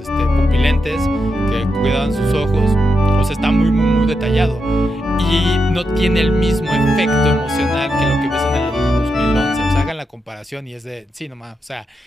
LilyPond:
<<
  \new Staff \with { instrumentName = "Pipe organ" } { \time 4/4 \key d \major \tempo 4 = 73 << { r1 | r1 | a''16 gis''16 fis''8 gis''8 a''8 fis''8 d''8 e''16 fis''16 a''8 | } \\ { d'16 cis'16 b8 cis'8 d'8 b8 g8 a16 b16 d'8 | cis'8 b8 a8 cis'8 d'16 e'16 fis'8 fis4 | a4 cis'16 e'16 d'16 cis'16 d'16 e'16 fis'16 d'4~ d'16 | } >> }
  \new Staff \with { instrumentName = "Pipe organ" } { \clef bass \time 4/4 \key d \major <d,, d,>4 <fis,, fis,>16 <a,, a,>16 <g,, g,>16 <fis,, fis,>16 <g,, g,>16 <a,, a,>16 <b,, b,>16 <g,, g,>4~ <g,, g,>16 | <a,, a,>4 <b,, b,>8 <a,, a,>8 <fis,, fis,>4 <a,, a,>4 | <cis, cis>8 <d, d>8 <e, e>8 <cis, cis>8 <d, d>8 <b,, b,>8 <a,, a,>8 <fis,, fis,>8 | }
>>